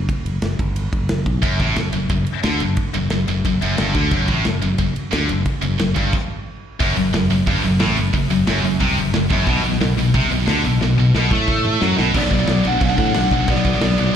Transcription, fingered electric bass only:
0.25 0.41 F#1 medium
0.42 0.58 F#1 medium
0.59 0.91 G1 medium
0.93 1.24 F#1 medium
1.26 1.42 B1 medium
1.43 1.59 F#1 medium
1.60 1.75 A1 medium
1.77 1.92 F#1 medium
1.94 2.09 F#1 medium
2.10 2.26 F#1 medium
2.44 2.60 D2 medium
2.60 2.76 F#1 medium
2.95 3.10 F#1 medium
3.11 3.27 F#1 medium
3.28 3.44 F#1 medium
3.45 3.60 F#1 medium
3.63 3.78 F#1 loud
3.80 3.95 G1 medium
3.95 4.11 D2 medium
4.12 4.27 F#1 loud
4.29 4.44 A1 medium
4.47 4.62 F#1 medium
4.64 4.78 F#1 medium
4.79 4.94 F#1 medium
5.13 5.28 D2 medium
5.30 5.45 F#1 medium
5.63 5.79 F#1 medium
5.80 5.96 F#1 medium
5.97 6.12 G1 medium
6.80 6.96 F#1 loud
6.97 7.13 F#1 medium
7.15 7.30 F#1 medium
7.31 7.46 F#1 medium
7.47 7.63 G1 medium
7.65 7.80 F#1 medium
7.81 7.97 A1 loud
7.97 8.13 F#1 medium
8.14 8.29 F#1 medium
8.31 8.46 F#1 medium
8.47 8.63 F#1 medium
8.63 8.79 F#1 medium
8.81 8.97 C2 loud
8.98 9.13 F#1 medium
9.15 9.30 F#1 medium
9.31 9.46 F#1 loud
9.47 9.63 B1 loud
9.64 9.80 B1 medium
9.81 9.96 B1 medium
9.97 10.13 B1 medium
10.15 10.30 C2 loud
10.31 10.47 B1 medium
10.48 10.63 D2 loud
10.65 10.81 B1 medium
10.82 10.97 B1 medium
10.97 11.13 B1 medium
11.15 11.30 B1 medium
11.31 11.78 A2 medium
11.82 11.97 F#2 loud
11.99 12.14 B1 loud
12.15 12.28 B1 loud
12.31 12.45 B1 medium
12.48 12.62 B1 medium
12.65 12.79 B1 medium
12.81 12.95 B1 medium
12.98 13.12 A2 medium
13.16 13.29 B1 loud
13.31 13.45 B1 loud
13.48 13.75 B1 loud
13.82 13.96 B1 medium
13.99 14.12 B1 loud

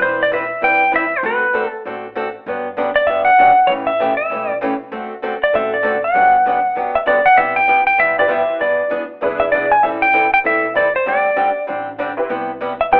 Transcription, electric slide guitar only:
0.02 0.21 C5 loud
0.23 0.33 D5 loud
0.34 0.64 E5 medium
0.64 0.92 G5 loud
0.96 1.14 E5 medium
1.14 1.25 C5 medium
1.26 1.69 B4 medium
1.69 1.82 A4 medium
2.96 3.08 D5 medium
3.07 3.24 E5 medium
3.25 3.70 F#5 loud
3.67 3.73 C#5 medium
3.87 4.16 E5 loud
4.17 4.58 E5 medium
5.44 5.55 D5 medium
5.55 5.74 E5 medium
5.74 6.05 D5 medium
6.04 6.95 F#5 medium
6.95 7.00 E5 medium
7.07 7.27 D5 medium
7.26 7.38 F#5 medium
7.38 7.57 E5 loud
7.56 7.86 G5 loud
7.87 7.99 G5 medium
8.00 8.19 E5 medium
8.19 8.31 D5 medium
8.32 8.63 E5 medium
8.61 8.90 D5 medium
9.40 9.45 E5 medium
9.52 9.72 D5 medium
9.72 9.84 G#5 loud
9.83 9.88 E5 loud
10.02 10.32 G5 loud
10.34 10.39 G5 loud
10.46 10.76 E5 medium
10.77 10.95 D5 medium
10.96 11.08 C5 medium
11.08 11.65 D5 medium
12.81 12.86 E5 medium
12.93 13.00 G5 medium

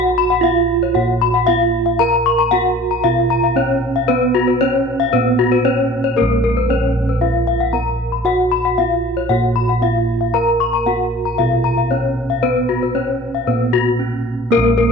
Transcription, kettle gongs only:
0.00 0.93 A#1 medium
0.00 1.43 F#4 medium
0.43 0.51 B3 soft
0.95 2.48 A#2 medium
1.48 1.56 B3 medium
2.00 3.52 A#4 medium
2.52 2.60 B3 soft
3.04 4.56 B2 medium
3.56 3.64 B3 soft
4.08 5.61 B4 medium
4.61 4.69 B3 soft
5.13 6.65 A#2 medium
5.64 5.72 B3 soft
6.17 7.69 A#4 medium
6.22 9.28 A#1 loud
6.69 6.77 B3 soft
7.73 7.81 B3 soft
8.25 9.78 F#4 medium
8.78 8.86 B3 soft
9.30 10.82 A#2 medium
9.82 9.90 B3 soft
10.34 11.87 A#4 medium
10.86 10.94 B3 soft
11.39 12.91 B2 medium
11.91 11.99 B3 soft
12.43 13.95 B4 medium
12.95 13.03 B3 soft
13.47 14.91 A#2 medium
14.00 14.08 B3 soft
14.52 14.91 A#4 medium
14.57 14.91 A#1 loud

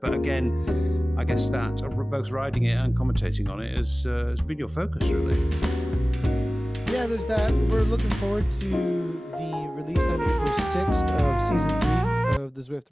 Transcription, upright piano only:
0.05 0.67 G#3 medium
0.05 0.68 A#3 medium
0.05 0.66 C#4 medium
0.05 0.68 F4 medium
0.67 1.29 G3 medium
0.67 1.29 B3 medium
0.67 1.30 C#4 medium
0.67 1.29 F#4 medium
1.28 2.50 A#3 medium
1.28 1.37 C4 soft
1.28 2.51 D#4 medium
1.28 2.51 F#4 medium
1.35 2.54 C#4 medium
5.00 5.09 G3 medium
5.00 5.62 A#3 medium
5.00 5.61 C#4 medium
5.00 5.63 F4 medium
5.07 5.66 G#3 medium
5.62 6.24 G3 medium
5.62 6.24 B3 medium
5.62 6.22 C#4 medium
5.62 6.24 F#4 medium
6.23 7.45 A#3 medium
6.23 7.45 C#4 medium
6.23 7.46 D#4 medium
6.23 6.86 F#4 medium
6.87 7.16 G#4 medium
7.17 7.36 A#4 medium
7.37 7.66 F#4 medium
7.47 8.69 G#3 medium
7.47 8.69 C4 medium
7.47 8.70 C#4 medium
7.47 8.70 F4 medium
8.71 9.93 C#3 medium
8.71 9.93 G#3 medium
8.71 9.93 C4 medium
8.71 9.93 D#4 medium
8.71 9.94 F4 medium
9.33 9.52 F5 medium
9.53 9.92 G#5 medium
9.94 10.42 G#3 medium
9.94 10.42 A#3 medium
9.94 10.42 C#4 medium
9.94 10.42 F4 medium
10.87 11.12 F#3 medium
10.87 11.12 A#3 medium
10.87 11.12 C#4 medium
10.87 11.13 D#4 medium
11.49 11.89 F#3 medium
11.49 11.89 A#3 medium
11.49 11.89 C#4 medium
11.49 11.89 D#4 medium

